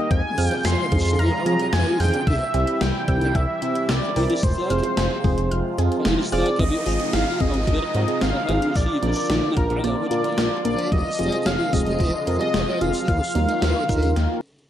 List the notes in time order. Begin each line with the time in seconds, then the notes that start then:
Already playing: D#5
0.11 F2 C3 F3 G#3 F4 G#5, kick, closed hi-hat
0.38 F2 C4 F4 G#4 F6, closed hi-hat
0.48 G5, closed hi-hat
0.65 F2 G#5 C6, snare, closed hi-hat
0.92 F2 G#3 C4 F4 G#4, kick, closed hi-hat
1.05 F2, closed hi-hat
1.19 F2 A#5 F6, closed hi-hat
1.46 F3 C4 F4 G#4 G#5, closed hi-hat
1.59 closed hi-hat
1.73 F2 G#3 G#5, snare, closed hi-hat
2.00 F2 C4 F4 G#4 G5 F6, open hi-hat
2.14 closed hi-hat
2.27 C2 E3 G3 E4 E5 E6, kick, closed hi-hat
2.54 C2 C4 E4 G4 G5, closed hi-hat
2.67 closed hi-hat
2.81 C2 G3 G5, snare, closed hi-hat
3.08 C2 C4 E4 G4 E6, kick, closed hi-hat
3.21 C2, closed hi-hat
3.35 C2 E5 G5, kick, closed hi-hat
3.62 C3 C4 E4 G4, closed hi-hat
3.75 closed hi-hat
3.89 C2 D5 E6, snare, closed hi-hat
4.16 C2 C4 E4 A#4 G5, open hi-hat
4.30 closed hi-hat
4.43 F1 C3 F3 G#3 F4 C5, kick, closed hi-hat
4.70 F1 C4 F4 G#4 F6, closed hi-hat
4.83 closed hi-hat
4.97 F1 G#5, snare, closed hi-hat
5.24 F1 G#3 C4 F4 G#4, kick, open hi-hat
5.38 F1, closed hi-hat
5.51 F1 F6, closed hi-hat
5.78 F2 C4 F4 G#4 G#5, closed hi-hat
5.92 closed hi-hat
6.05 F1 G#3, snare, closed hi-hat
6.32 F1 C4 F4 G#4 D5 F6, open hi-hat
6.46 closed hi-hat
6.59 G#1 C3 F3 G#3 C4 D#4 D#5, kick, closed hi-hat, downlifter
6.86 G#1 C4 F4 G#4, closed hi-hat
7.00 C4 F4 G#4, closed hi-hat
7.13 G#1 F5, snare, closed hi-hat
7.40 G#1 C4 F4 G#4 D#5, kick, closed hi-hat
7.54 G#1, closed hi-hat
7.67 G#1 F4 D#5, kick, closed hi-hat
7.94 G#2 C4 F4 A#4, closed hi-hat
8.08 C4 F4 G#4, closed hi-hat
8.21 G#1 C4 F5, snare, closed hi-hat
8.49 G#1 C4 F4 G#4, closed hi-hat
8.62 closed hi-hat
8.76 A#1 D3 A#3 F4 D5 F6, kick, closed hi-hat
9.03 A#1 A#3 D4 F4 A#4 D5, closed hi-hat
9.16 D4 F4 A#4, closed hi-hat
9.30 A#1, snare, closed hi-hat
9.57 A#1 D4 F4 A#4 F6, kick, closed hi-hat
9.70 A#1, closed hi-hat
9.84 A#1 A#3 D5, closed hi-hat
10.11 A#2 D4 F4 A#4, closed hi-hat
10.24 D4 F4 A#4, closed hi-hat
10.38 A#1 F6, snare, closed hi-hat
10.65 A#1 A#3 D4 F4 A#4 D5, closed hi-hat
10.79 closed hi-hat
10.92 F1 C3 G#3 D#5, kick, closed hi-hat
11.19 F1 C4 F4 G#4, closed hi-hat
11.32 C4 F4 G#4, closed hi-hat
11.46 F1 F5 F6, snare, closed hi-hat
11.73 F1 G#3 C4 F4 G#4 D#5, kick, closed hi-hat
11.87 F1, closed hi-hat
12.00 F1 F4, kick, closed hi-hat
12.27 F2 C4 F4 A#4, closed hi-hat
12.41 C4 F4 G#4 D#5, closed hi-hat
12.54 F1 G#3, snare, closed hi-hat
12.81 F1 C4 F4 G#4 F5, closed hi-hat
12.95 closed hi-hat
13.08 D#2 D#3 A#3 F6, kick, closed hi-hat
13.35 D#2 A#3 D#4 F4 A#4, closed hi-hat
13.48 D#4 F4 A#4, closed hi-hat
13.62 D#2, snare, closed hi-hat
13.89 D#2 D#4 F4 A#4 F6, kick, closed hi-hat
14.03 D#2, closed hi-hat
14.16 D#2 A#3, snare, closed hi-hat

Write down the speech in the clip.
مستحسنة في الشريعة ومما يثنى بها. نعم. فإن استاك فإن استاك بإصبعه أو خرقة فهل يصيب السنة على وجهين؟ فإن استاك بإصبعه أو خرقة فهل يصيب السنة على وجهين؟